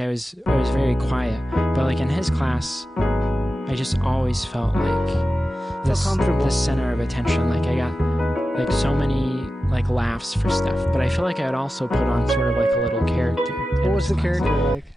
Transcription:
0.46 1.51 B1 medium
0.46 1.54 F#3 medium
0.46 1.53 B3 medium
0.46 1.54 D#4 medium
0.46 1.55 G#4 medium
1.52 2.19 E2 medium
1.52 2.95 B3 medium
1.52 2.95 D#4 medium
1.52 2.94 E4 medium
1.57 2.96 G#4 medium
2.27 2.59 D#2 medium
2.96 3.49 G#1 medium
2.96 4.72 F#3 medium
2.96 3.06 A#3 soft
2.96 4.74 D#4 medium
3.01 4.76 B3 medium
3.01 4.75 G#4 medium
3.71 muted fingered electric bass stroke soft
3.92 4.36 F#1 medium
4.43 muted fingered electric bass stroke soft
4.63 4.78 G#1 medium
4.74 5.09 F#1 medium
4.74 6.16 F#3 medium
4.74 6.17 C#4 medium
4.74 6.18 E4 medium
4.80 4.86 A4 medium
4.86 6.22 A#4 medium
5.14 5.45 E1 medium
5.70 muted fingered electric bass stroke soft
5.85 6.16 F#1 medium
6.19 7.24 B1 loud
6.19 7.27 F#3 medium
6.19 7.24 B3 medium
6.19 7.26 D#4 medium
6.19 7.28 G#4 medium
7.25 7.91 E2 medium
7.25 7.97 B3 medium
7.25 7.98 D#4 medium
7.25 8.34 E4 medium
7.30 7.98 G#4 medium
8.00 8.31 D#2 medium
8.00 8.19 B3 soft
8.00 8.19 G#4 medium
8.19 8.34 D#4 soft
8.19 8.33 B4 medium
8.35 8.55 E4 medium
8.35 8.55 C#5 medium
8.55 8.69 D#4 soft
8.55 8.89 B4 medium
8.67 9.21 G#1 medium
8.67 10.43 F#3 medium
8.67 10.45 B3 medium
8.67 10.46 D#4 medium
8.72 10.47 G#4 medium
9.43 muted fingered electric bass stroke soft
9.63 10.08 F#1 medium
10.14 muted fingered electric bass stroke soft
10.35 10.50 G#1 medium
10.45 11.87 F#3 medium
10.45 11.88 C#4 medium
10.45 11.89 E4 medium
10.50 10.81 F#1 medium
10.50 11.90 A#4 medium
10.86 11.17 E1 medium
11.90 12.57 B1 medium
11.90 12.99 F#3 medium
11.90 12.97 B3 medium
11.90 12.99 D#4 medium
11.90 13.00 G#4 medium
12.29 12.96 C#5 loud
12.86 muted fingered electric bass stroke soft
12.96 14.39 B3 soft
12.96 14.40 D#4 soft
12.96 14.38 E4 soft
13.01 13.32 E2 medium
13.01 14.41 G#4 medium
13.37 14.04 B4 medium
13.57 muted fingered electric bass stroke soft
13.72 14.04 C#2 medium
14.08 14.39 D#2 medium
14.39 14.75 F#3 medium
14.39 14.75 B3 soft
14.39 14.75 D#4 soft
14.44 14.75 G#1 medium
14.44 14.75 G#4 medium
14.44 14.75 B4 medium

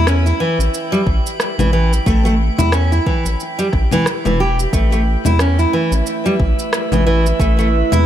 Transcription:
0.00 0.33 E2 medium
0.00 4.71 E4 medium
0.00 4.77 G5 medium
0.07 0.25 C#4 medium
0.07 cross-stick medium
0.07 shaker medium
0.26 0.39 E4 medium
0.26 shaker soft
0.40 0.58 E3 medium
0.59 0.69 A1 medium
0.59 shaker medium
0.74 shaker medium
0.92 1.00 G3 medium
0.92 shaker soft
1.06 1.20 A1 loud
1.06 kick medium
1.27 shaker medium
1.40 cross-stick medium
1.40 shaker soft
1.58 1.99 A1 medium
1.58 1.72 E3 medium
1.58 low conga medium
1.58 shaker soft
1.73 1.91 E3 medium
1.93 shaker medium
2.06 2.50 A1 medium
2.06 2.24 A3 medium
2.06 kick loud
2.06 shaker soft
2.25 2.33 A3 loud
2.25 shaker soft
2.59 3.00 E2 medium
2.59 2.72 E4 medium
2.59 low conga medium
2.59 shaker medium
2.72 2.91 C#4 medium
2.72 cross-stick medium
2.72 shaker soft
2.92 3.06 E4 medium
2.92 shaker soft
3.06 3.25 E3 medium
3.06 kick medium
3.25 3.35 A1 medium
3.25 shaker medium
3.40 shaker soft
3.59 3.67 G3 medium
3.59 shaker soft
3.73 3.86 A1 loud
3.73 kick loud
3.73 cross-stick soft
3.91 4.05 E3 medium
3.91 low conga medium
3.91 shaker medium
4.06 cross-stick medium
4.06 shaker soft
4.25 4.66 E1 medium
4.25 4.39 E3 medium
4.25 low conga medium
4.25 shaker soft
4.40 4.58 G4 medium
4.59 shaker medium
4.72 5.16 A1 medium
4.72 8.05 A3 medium
4.72 4.91 A3 loud
4.72 8.05 E4 medium
4.72 8.05 E5 medium
4.72 kick loud
4.72 shaker medium
4.92 5.00 A3 medium
4.92 shaker soft
4.98 8.05 E5 medium
5.02 8.05 E4 medium
5.25 5.66 E2 medium
5.25 5.38 E4 medium
5.25 low conga medium
5.25 shaker medium
5.36 5.58 C#4 medium
5.36 8.05 B4 medium
5.36 cross-stick loud
5.40 shaker medium
5.59 5.73 E4 medium
5.59 shaker soft
5.73 5.91 E3 medium
5.92 6.02 A1 medium
5.92 shaker medium
6.07 shaker medium
6.26 6.34 G3 medium
6.26 shaker soft
6.40 6.53 A1 loud
6.40 kick loud
6.59 shaker medium
6.73 cross-stick medium
6.73 shaker medium
6.92 7.33 A1 medium
6.92 7.05 E3 medium
6.92 low conga medium
6.92 shaker soft
7.07 7.25 E3 medium
7.26 shaker medium
7.40 7.83 A1 medium
7.40 7.57 A3 medium
7.40 kick loud
7.40 shaker medium
7.59 7.67 A3 loud
7.59 shaker soft
7.92 8.05 E2 medium
7.92 8.05 E4 loud
7.92 low conga medium
7.92 shaker medium

